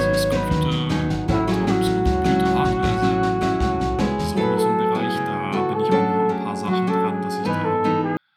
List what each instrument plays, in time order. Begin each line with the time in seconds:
Already playing: upright bass G#1, nylon-string guitar G#2 F#3 B3 D#4, grand piano D#4 G#4 B4 F#5, flugelhorn C#5
0.13 snare
0.31 nylon-string guitar F#3 B3 D#4, kick, cross-stick, snare
0.36 flugelhorn B4
0.51 upright bass D#2, nylon-string guitar D#3, kick, snare
0.70 upright bass D#2, snare
0.89 nylon-string guitar F#3 B3 D#4, grand piano G#5, cross-stick, snare
1.09 upright bass G#1, grand piano F#5, kick, snare
1.25 upright bass A1, nylon-string guitar A2 F#3 C#4 E4, grand piano E4 A4 C#5, kick, snare
1.32 flugelhorn E4, grand piano F#5
1.47 nylon-string guitar F#3 C#4 E4, snare
1.52 flugelhorn G#4
1.67 nylon-string guitar F#3 C#4 E4, flugelhorn F#4, cross-stick, snare
1.86 kick, snare
2.06 upright bass C#2, nylon-string guitar A2, kick, snare
2.24 upright bass C#2, nylon-string guitar F#3 C#4 E4, cross-stick, snare
2.44 snare
2.64 upright bass A1, kick, snare
2.83 upright bass A1, nylon-string guitar A2 F#3 C#4 E4, kick, cross-stick, snare
3.02 nylon-string guitar F#3 C#4 E4, snare
3.22 snare
3.41 nylon-string guitar F#3 C#4 E4, grand piano E5, kick, cross-stick, snare
3.60 upright bass C#2, nylon-string guitar A2, grand piano F#5, kick, snare
3.80 upright bass B1, snare
3.97 upright bass C#2, nylon-string guitar G#3 B3 E4, grand piano E4 B4 C#5 G#5, cross-stick, snare
4.01 flugelhorn G#4
4.18 upright bass E2, kick, snare
4.34 grand piano F#3 A3 E4, nylon-string guitar F#3 B3 E4 A4
4.39 grand piano B4 G#5, flugelhorn B4
4.58 flugelhorn A4
4.95 nylon-string guitar B3 E4, flugelhorn G#4
5.14 nylon-string guitar C#3
5.52 nylon-string guitar B3 E4 A4, flugelhorn F#4
5.74 flugelhorn A4
5.89 grand piano F#3 A3, nylon-string guitar F#3 C#4 D4 A4
5.93 grand piano C#5 F#5
6.29 nylon-string guitar C#4 D4, flugelhorn G#4
6.67 nylon-string guitar F#3, flugelhorn F#4
6.87 nylon-string guitar C#4 D4, flugelhorn A4
7.07 flugelhorn G#4
7.43 nylon-string guitar G#2 E3 B3 D#4, grand piano B3 B4, flugelhorn B4
7.47 grand piano D#5 G#5
7.65 flugelhorn A4
7.84 nylon-string guitar E3 B3 D#4
8.04 flugelhorn G#4